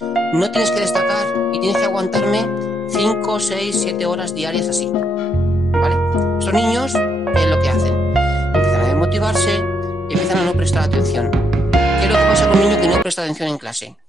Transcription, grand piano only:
0.00 0.11 A#4 medium
0.16 0.56 F5 medium
0.56 0.96 D#5 medium
0.95 1.73 C#5 medium
1.75 1.84 C#5 medium
2.15 2.97 C5 medium
2.95 4.50 G#4 medium
5.74 6.56 A#4 medium
6.55 6.92 F5 medium
6.95 7.02 D#5 medium
7.27 7.34 C#5 medium
7.36 8.17 C5 medium
8.16 8.56 F5 medium
8.54 9.37 D#5 medium
9.35 10.91 C#5 medium
11.74 12.12 F4 medium
11.74 12.15 F5 medium
12.14 12.91 D#4 medium
12.14 12.97 D#5 loud
12.95 13.02 C#4 medium
12.95 13.02 C#5 medium

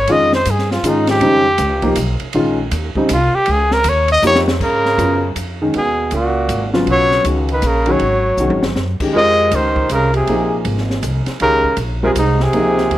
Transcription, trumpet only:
0.00 0.13 C#5 loud
0.12 0.34 D#5 loud
0.35 0.52 C5 medium
0.50 0.71 G#4 medium
0.72 0.89 F4 medium
0.88 1.10 D#4 medium
1.10 1.94 G4 loud
3.13 3.37 F4 loud
3.35 3.52 G4 loud
3.51 3.74 G#4 loud
3.73 3.90 A#4 loud
3.89 4.11 C#5 medium
4.12 4.23 D#5 loud
4.27 4.40 C#5 loud
4.63 5.33 A#4 loud
5.77 6.11 G#4 loud
6.16 6.72 F#4 medium
6.91 7.25 C#5 loud
7.52 7.68 B4 medium
7.67 7.93 A#4 medium
7.91 8.65 C#5 medium
9.17 9.57 D#5 loud
9.55 9.91 C5 loud
9.93 10.14 A#4 medium
10.16 10.63 G#4 medium
11.42 11.77 A#4 loud
12.05 12.11 G#4 medium
12.18 12.44 D#4 medium
12.43 12.98 G#4 medium

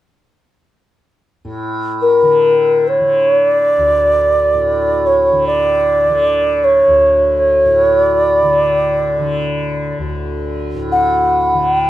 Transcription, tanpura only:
1.45 4.54 A2 soft
2.22 3.00 D3 soft
3.00 5.32 D3 soft
3.78 6.87 D2 soft
4.54 7.65 A2 soft
5.32 6.08 D3 soft
6.08 8.43 D3 medium
6.87 9.98 D2 soft
7.65 10.74 A2 medium
8.43 9.19 D3 soft
9.19 11.53 D3 soft
9.98 11.89 D2 soft
10.74 11.89 A2 soft
11.53 11.89 D3 medium

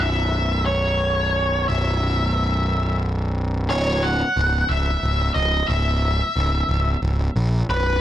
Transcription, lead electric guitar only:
0.00 0.65 E5 medium
0.66 1.68 C#5 medium
1.68 2.98 E5 medium
3.70 4.04 C#5 medium
4.03 4.72 F#5 medium
4.69 5.32 E5 medium
5.34 5.67 D#5 medium
5.68 6.98 E5 medium
7.70 8.00 B4 medium

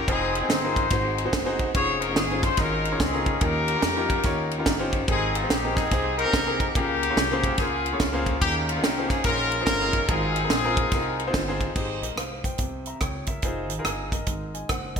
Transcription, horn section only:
0.09 0.88 C4 medium
0.09 0.48 D#4 medium
0.09 0.35 G#4 loud
0.36 0.49 G#4 medium
0.50 1.29 D#4 medium
0.50 1.29 G#4 medium
0.50 1.33 C5 loud
1.75 2.15 G#4 medium
1.75 2.00 C#5 loud
2.01 2.17 A#4 loud
2.17 2.41 G#4 medium
2.43 2.58 C5 loud
2.59 3.00 C#4 medium
2.59 3.39 D#4 medium
2.59 3.00 A#4 loud
3.01 3.39 C4 medium
3.01 3.39 C#4 medium
3.01 3.42 G#4 loud
3.43 4.63 C#4 medium
3.43 4.63 G4 medium
3.43 4.67 A#4 loud
5.10 5.74 C4 medium
5.10 5.74 D#4 medium
5.10 5.34 G#4 loud
5.35 5.50 F4 medium
5.49 5.76 G4 medium
5.75 6.55 C4 medium
5.75 6.17 D#4 medium
5.75 6.18 G#4 loud
6.17 6.71 D#4 medium
6.17 6.71 G4 medium
6.17 6.71 A#4 loud
6.76 7.55 A#3 medium
6.76 7.55 G4 loud
7.59 8.38 F4 medium
7.59 8.00 G#4 medium
8.41 9.21 A#3 medium
8.41 9.21 C#4 medium
8.41 8.53 G4 loud
8.69 8.83 F4 medium
8.83 9.10 G4 medium
9.09 9.24 G#4 loud
9.24 9.67 C#4 medium
9.24 9.66 F4 medium
9.24 9.63 A#4 loud
9.65 10.06 C#4 medium
9.65 10.06 F4 medium
9.65 10.05 A#4 loud
10.08 11.31 C4 medium
10.08 11.31 F4 medium
10.08 11.34 G#4 loud

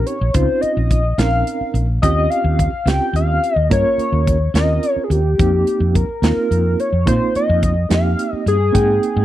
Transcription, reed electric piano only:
0.00 0.17 C4 medium
0.00 0.17 C#4 medium
0.00 0.17 D#4 medium
0.00 0.18 G4 medium
0.35 1.01 C4 medium
0.35 1.01 C#4 medium
0.35 1.01 D#4 medium
0.35 1.02 F4 medium
1.18 1.84 C4 medium
1.18 1.85 C#4 medium
1.18 1.85 D#4 medium
1.18 1.85 A#4 medium
2.02 2.69 C4 medium
2.02 2.69 C#4 medium
2.02 2.69 F4 medium
2.02 2.70 G4 medium
2.86 3.52 C4 medium
2.86 3.53 C#4 medium
2.86 3.53 F4 medium
2.86 3.53 G4 medium
3.70 4.36 A#3 medium
3.70 4.37 C#4 medium
3.70 4.37 F4 medium
3.70 4.37 A#4 medium
4.54 5.20 C4 medium
4.54 5.21 C#4 medium
4.54 5.21 F4 medium
4.54 5.21 A#4 medium
5.38 6.05 A#3 medium
5.38 6.05 C4 medium
5.38 6.05 D#4 medium
5.38 6.05 G4 medium
6.22 6.88 A#3 medium
6.22 6.89 C4 medium
6.22 6.89 D#4 medium
6.22 6.89 F4 medium
7.06 7.72 A#3 medium
7.06 7.73 C4 medium
7.06 7.73 D#4 medium
7.06 7.73 F4 medium
7.89 8.56 A#3 medium
7.89 8.56 C4 medium
7.89 8.56 D#4 medium
7.89 8.57 G4 medium
8.72 9.25 A#3 medium
8.72 9.25 C4 medium
8.72 9.25 D#4 medium
8.72 9.25 G5 medium

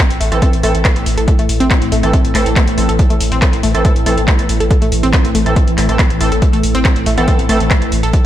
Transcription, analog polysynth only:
0.32 0.40 E3 loud
0.32 0.40 C4 medium
0.32 0.40 A4 loud
0.42 0.51 E3 medium
0.42 0.51 C4 medium
0.42 0.51 A4 loud
0.63 0.72 E3 loud
0.63 0.72 C4 medium
0.63 0.72 A4 loud
2.03 2.11 E3 loud
2.03 2.11 C4 medium
2.03 2.11 A4 loud
2.35 2.49 E3 medium
2.35 2.49 C4 medium
2.35 2.49 A4 loud
2.78 2.87 E3 medium
2.78 2.87 C4 medium
2.78 2.87 A4 medium
3.75 3.83 E3 loud
3.75 3.83 C4 medium
3.75 3.83 A4 loud
3.85 3.94 E3 medium
3.85 3.94 A4 loud
4.06 4.15 E3 loud
4.06 4.15 C4 loud
4.06 4.15 A4 loud
5.46 5.54 E3 loud
5.46 5.54 C4 medium
5.46 5.54 A4 loud
5.89 5.97 E3 medium
5.89 5.97 C4 medium
5.89 5.97 A4 medium
6.21 6.30 E3 medium
6.21 6.30 C4 medium
6.21 6.30 A4 loud
7.18 7.26 E3 loud
7.18 7.26 C4 medium
7.18 7.26 A4 loud
7.28 7.37 E3 medium
7.28 7.37 C4 medium
7.28 7.37 A4 loud
7.49 7.58 E3 loud
7.49 7.58 C4 medium
7.49 7.58 A4 loud

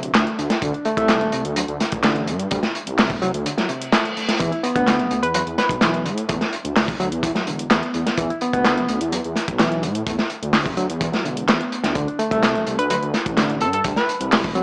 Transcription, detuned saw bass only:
0.00 0.11 D1 medium
0.15 0.25 D2 medium
0.38 0.48 D2 loud
0.62 0.72 D2 loud
0.97 1.23 C2 medium
1.21 1.31 D1 medium
1.33 1.43 C2 medium
1.45 1.64 D2 loud
1.68 1.78 D2 medium
1.92 2.29 A1 medium
2.27 2.47 G2 medium
2.51 2.61 D2 loud
2.87 3.11 C2 medium
3.10 3.20 D1 medium
3.22 3.32 C2 medium
3.34 3.45 D2 loud
4.41 4.50 E2 loud
4.75 5.00 D2 loud
4.99 5.09 E1 medium
5.11 5.21 D2 medium
5.23 5.42 E2 loud
5.47 5.56 E2 medium
5.69 6.07 B1 medium
6.05 6.25 A2 loud
6.29 6.39 E2 loud
6.64 6.90 D2 medium
6.88 6.98 E1 medium
7.00 7.10 D2 medium
7.12 7.31 E2 loud
7.47 7.67 E1 medium
7.71 7.81 E2 medium
7.94 8.04 E2 loud
8.18 8.28 E2 loud
8.53 8.79 D2 medium
8.77 8.87 E1 medium
8.89 8.99 D2 medium
9.01 9.20 E2 loud
9.25 9.34 E2 medium
9.48 9.85 B1 loud
9.83 10.03 A2 loud
10.07 10.17 E2 loud
10.42 10.67 D2 medium
10.66 10.75 E1 medium
10.77 10.87 D2 medium
10.90 11.09 E2 loud
11.25 11.44 E1 medium
11.48 11.58 E1 medium
11.84 11.94 D2 loud
11.95 12.05 D2 loud
12.31 12.56 C2 medium
12.55 12.65 D1 medium
12.67 12.77 C2 medium
12.79 12.98 D2 medium
13.02 13.12 D2 medium
13.26 13.62 A1 medium
13.61 13.81 G2 medium
13.85 13.95 D2 loud
14.20 14.46 C2 medium
14.44 14.54 D1 medium
14.55 14.62 C2 medium

